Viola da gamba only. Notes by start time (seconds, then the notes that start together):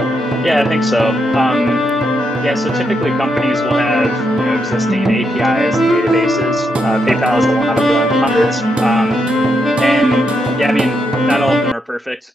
0.01 C4
0.18 B3
0.51 A3
0.69 A3
1.00 B3
1.17 C4
1.50 D4
1.69 D4
2.02 C4
2.19 B3
2.52 A3
2.70 B3
2.87 A3
3.04 C4
3.20 D4
3.71 D4
3.89 C4
4.04 B3
4.22 A3
4.38 C4
4.55 B3
4.72 A3
4.89 G3
5.06 A3
5.23 B3
5.40 C4
5.56 D4
5.75 E4
5.89 F4
6.06 E4
6.24 D4
6.78 A3
7.13 B3
7.29 C4
7.61 D4
7.77 D4
8.11 C4
8.28 B3
8.62 A3
8.78 A3
9.13 B3
9.29 C4
9.63 D4
9.78 D4
10.12 C4
10.29 B3
10.63 A3
10.79 B3
11.15 C4
11.31 D4
11.49 D4
11.65 C4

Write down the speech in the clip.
yeah i think so um, yeah, so typically companies will have you know existing APIs and databases. Uh, PayPal has a lot of them, hundreds. Um, and yeah, I mean, not all of them are perfect.